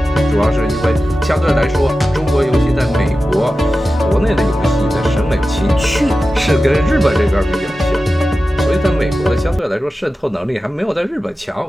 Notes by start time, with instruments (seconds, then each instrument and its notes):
Already playing: log drum bass D2, fm electric piano D3 D4 E4 F#4 C#5, analog synth pad D3 F#4 C#5
0.05 shaker
0.15 log drum bass C#2, fm electric piano D3 D4 E4 F#4 C#5, synth pluck D4 F#4 C#5, cross-stick, open hi-hat, shaker
0.31 shaker
0.43 synth pluck D4 F#4 C#5, kick, low conga, shaker
0.58 shaker
0.69 open hi-hat, high bongo, low bongo, low conga, shaker
0.83 log drum bass D2, synth pluck D4 F#4 C#5, cross-stick, shaker
0.95 kick, high bongo, shaker
1.10 log drum bass D2, shaker
1.22 cross-stick, open hi-hat, shaker
1.36 log drum bass D2, high bongo, low bongo, shaker
1.48 log drum bass D3, synth pluck D4 F#4 C#5, kick, low conga, shaker
1.63 kick, cross-stick, shaker
1.75 log drum bass D2, fm electric piano A5, cross-stick, open hi-hat, low bongo, shaker
1.89 synth pluck D4 F#4 C#5, shaker
2.01 log drum bass F#2, fm electric piano F#5, kick, clap, high bongo, shaker
2.16 cross-stick, shaker
2.27 log drum bass C#2, synth pluck D4 F#4 C#5, fm electric piano D5, open hi-hat, shaker
2.42 low bongo, shaker
2.52 log drum bass B1, fm electric piano B2 B3 C#4 E4 A4 C#5, analog synth pad A3 B3, synth pluck D4 E4 A4 C#5, kick, low conga, shaker
2.60 fm electric piano D4
2.69 shaker
2.80 open hi-hat, high bongo, low bongo, low conga, shaker
2.94 log drum bass B1, synth pluck D4 E4 A4 C#5, cross-stick, shaker
3.06 kick, high bongo, shaker
3.21 shaker
3.32 cross-stick, open hi-hat, shaker
3.46 high bongo, low bongo, shaker
3.59 synth pluck D4 E4 A4 C#5, kick, low conga, shaker
3.74 cross-stick, shaker
3.85 log drum bass D2, open hi-hat, low bongo, shaker
3.99 synth pluck D4 E4 A4 C#5, shaker
4.11 log drum bass B1, kick, high bongo, shaker
4.26 shaker
4.38 log drum bass A1, synth pluck D4 E4 A4 C#5, cross-stick, open hi-hat, shaker
4.52 shaker
4.63 fm electric piano B2 B3 D4 E4 A4 C#5, synth pluck D4 E4 A4 C#5, kick, low conga, shaker
4.79 shaker
4.90 open hi-hat, high bongo, low bongo, low conga, shaker
5.05 log drum bass B1, synth pluck D4 E4 A4 C#5, cross-stick, shaker
5.16 kick, high bongo, shaker
5.31 log drum bass B1, shaker
5.43 cross-stick, open hi-hat, shaker
5.57 log drum bass A1, high bongo, low bongo, shaker
5.69 log drum bass B1, synth pluck D4 E4 A4 C#5, kick, low conga, shaker
5.84 cross-stick, shaker
5.95 cross-stick, open hi-hat, low bongo, shaker
6.10 log drum bass B1, synth pluck D4 E4 A4 C#5, fm electric piano F#5 B5, shaker
6.22 fm electric piano E5 A5, kick, high bongo, shaker
6.37 fm electric piano C#5 F#5, cross-stick, shaker
6.47 log drum bass D2, fm electric piano D3 D4 E4 F#4 C#5, synth pluck D4 F#4 C#5, analog synth pad F#4 C#5, open hi-hat, shaker
6.63 shaker
6.74 log drum bass D2, synth pluck D4 F#4 C#5, kick, low conga, shaker
6.89 shaker
7.01 open hi-hat, high bongo, low bongo, low conga, shaker
7.15 log drum bass D2, synth pluck D4 F#4 C#5, cross-stick, shaker
7.27 kick, high bongo, shaker
7.41 shaker
7.54 cross-stick, open hi-hat, shaker
7.67 high bongo, low bongo, shaker
7.80 synth pluck D4 F#4 C#5, kick, low conga, shaker
7.94 cross-stick, shaker
8.06 log drum bass E2, open hi-hat, low bongo, shaker
8.20 synth pluck D4 F#4 C#5, shaker
8.32 log drum bass D2, kick, high bongo, shaker
8.47 shaker
8.57 log drum bass C#2, fm electric piano D3 D4 E4 F#4 C#5, synth pluck D4 F#4 C#5, cross-stick, open hi-hat, shaker
8.73 shaker
8.85 synth pluck D4 F#4 C#5, kick, low conga, shaker
9.00 shaker
9.12 open hi-hat, high bongo, low bongo, low conga, shaker
9.25 log drum bass D2, synth pluck D4 F#4 C#5, cross-stick, shaker
9.37 kick, high bongo, shaker
9.52 log drum bass D2, shaker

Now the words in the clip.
主要是因为相对来说，中国游戏在美国国内的游戏的审美情趣是跟日本这边比较像。所以，在美国的相对来说渗透能力还没有在日本强。